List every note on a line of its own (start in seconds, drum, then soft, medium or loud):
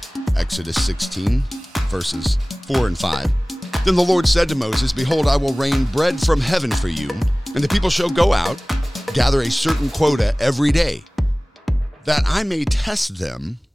0.03 snare soft
0.03 open hi-hat loud
0.03 shaker medium
0.15 closed hi-hat medium
0.15 high conga medium
0.27 kick loud
0.27 closed hi-hat soft
0.27 shaker medium
0.40 clap soft
0.52 open hi-hat loud
0.52 low conga medium
0.52 shaker medium
0.65 closed hi-hat medium
0.77 kick loud
0.77 snare loud
0.77 clap loud
0.77 closed hi-hat soft
0.77 high conga medium
0.77 shaker medium
1.01 snare soft
1.01 open hi-hat loud
1.01 low conga loud
1.01 shaker medium
1.15 snare soft
1.15 closed hi-hat medium
1.27 kick loud
1.27 closed hi-hat soft
1.27 shaker medium
1.40 closed hi-hat soft
1.51 open hi-hat medium
1.51 open hi-hat loud
1.51 high conga medium
1.64 closed hi-hat medium
1.76 kick loud
1.76 snare loud
1.76 clap loud
1.76 closed hi-hat medium
1.76 shaker medium
1.89 snare soft
2.00 open hi-hat loud
2.00 shaker medium
2.13 snare soft
2.13 closed hi-hat medium
2.13 high conga medium
2.26 kick loud
2.26 closed hi-hat soft
2.26 shaker medium
2.39 snare soft
2.51 open hi-hat loud
2.51 low conga medium
2.51 shaker medium
2.63 closed hi-hat medium
2.75 kick loud
2.75 snare loud
2.75 clap loud
2.75 closed hi-hat soft
2.75 high conga medium
2.75 shaker medium
3.00 open hi-hat loud
3.00 low conga medium
3.00 shaker medium
3.13 cross-stick medium
3.13 closed hi-hat medium
3.25 kick loud
3.25 closed hi-hat medium
3.25 shaker medium
3.50 open hi-hat loud
3.50 high conga medium
3.50 shaker medium
3.62 snare soft
3.62 closed hi-hat medium
3.62 low conga medium
3.74 kick loud
3.74 snare loud
3.74 clap loud
3.74 closed hi-hat medium
3.74 shaker medium
3.87 snare soft
3.99 snare medium
3.99 open hi-hat loud
3.99 shaker medium
4.12 closed hi-hat medium
4.12 high conga medium
4.24 kick loud
4.24 closed hi-hat medium
4.24 shaker medium
4.49 open hi-hat loud
4.49 low conga medium
4.49 shaker medium
4.62 closed hi-hat medium
4.73 kick loud
4.73 snare loud
4.73 clap loud
4.73 closed hi-hat medium
4.73 high conga medium
4.73 shaker medium
4.99 snare soft
4.99 open hi-hat loud
4.99 low conga medium
4.99 shaker medium
5.11 cross-stick medium
5.11 snare medium
5.11 closed hi-hat medium
5.23 kick loud
5.23 closed hi-hat medium
5.23 shaker medium
5.35 closed hi-hat soft
5.48 open hi-hat medium
5.48 high conga medium
5.61 closed hi-hat medium
5.73 kick loud
5.73 snare loud
5.73 clap loud
5.73 closed hi-hat medium
5.73 shaker medium
5.85 snare soft
5.97 open hi-hat loud
5.97 shaker medium
6.10 snare soft
6.10 closed hi-hat medium
6.10 high conga medium
6.22 kick loud
6.22 closed hi-hat medium
6.22 shaker medium
6.35 snare soft
6.47 open hi-hat loud
6.47 low conga medium
6.47 shaker medium
6.60 closed hi-hat medium
6.72 kick loud
6.72 snare loud
6.72 clap loud
6.72 closed hi-hat medium
6.72 high conga medium
6.72 shaker medium
6.96 open hi-hat loud
6.96 low conga medium
6.96 shaker medium
7.10 cross-stick medium
7.10 closed hi-hat medium
7.22 kick loud
7.22 closed hi-hat medium
7.22 shaker medium
7.46 open hi-hat medium
7.46 high conga medium
7.46 shaker medium
7.59 snare soft
7.59 closed hi-hat medium
7.59 low conga medium
7.70 kick loud
7.70 clap loud
7.70 closed hi-hat medium
7.70 shaker medium
7.96 snare loud
7.96 open hi-hat medium
7.96 shaker medium
8.09 closed hi-hat medium
8.09 high conga medium
8.21 kick loud
8.21 closed hi-hat medium
8.21 shaker medium
8.33 clap soft
8.45 cross-stick medium
8.45 snare loud
8.45 open hi-hat loud
8.45 low conga medium
8.45 shaker medium
8.58 snare soft
8.58 closed hi-hat medium
8.70 kick loud
8.70 snare soft
8.70 clap loud
8.70 closed hi-hat medium
8.70 high conga medium
8.70 shaker medium
8.83 snare loud
8.83 shaker medium
8.95 snare loud
8.95 open hi-hat loud
8.95 low conga medium
8.95 shaker medium
9.08 cross-stick medium
9.08 snare loud
9.08 closed hi-hat medium
9.08 shaker medium
9.20 kick loud
9.20 snare medium
9.20 closed hi-hat medium
9.20 shaker medium
9.33 snare soft
9.45 snare soft
9.45 open hi-hat loud
9.45 high conga medium
9.45 shaker medium
9.58 closed hi-hat medium
9.69 kick medium
9.69 snare medium
9.69 clap loud
9.69 closed hi-hat medium
9.69 shaker medium
9.76 snare medium
9.76 shaker medium
9.82 snare medium
9.82 shaker medium
9.88 snare medium
9.88 shaker medium
9.94 open hi-hat loud
9.94 shaker medium
10.07 snare soft
10.07 closed hi-hat medium
10.07 high conga medium
10.19 kick loud
10.19 closed hi-hat medium
10.32 snare soft
10.45 shaker medium
10.57 closed hi-hat medium
10.69 kick medium
10.69 closed hi-hat medium
10.94 shaker medium
11.06 closed hi-hat medium
11.18 kick loud
11.18 closed hi-hat medium
11.43 shaker medium
11.56 snare soft
11.56 closed hi-hat medium
11.68 kick loud
11.68 closed hi-hat medium
11.81 snare soft
11.93 snare soft
11.93 shaker medium
12.05 closed hi-hat medium
12.18 kick loud
12.18 closed hi-hat soft
12.43 shaker medium
12.55 closed hi-hat medium
12.67 kick loud
12.67 closed hi-hat medium